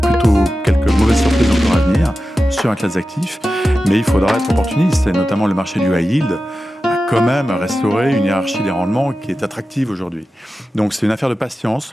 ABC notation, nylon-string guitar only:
X:1
M:4/4
L:1/16
Q:1/4=141
K:Db
V:1 name="Nylon-string guitar"
F3 F E2 D2 C2 B,2 D4 | D2 E4 D2 z2 E6 | G3 G E2 D2 C2 B,2 E4 | D2 E4 D2 z2 E6 |
F3 F E2 D2 C2 B,2 D4 | E12 z4 | z16 |]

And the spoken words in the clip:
plutôt quelques mauvaises surprises encore à venir sur un classe actif, mais il faudra être opportuniste, et notamment le marché du high yield a quand même restauré une hiérarchie des rendements qui est attractive aujourd'hui. Donc c'est une affaire de patience,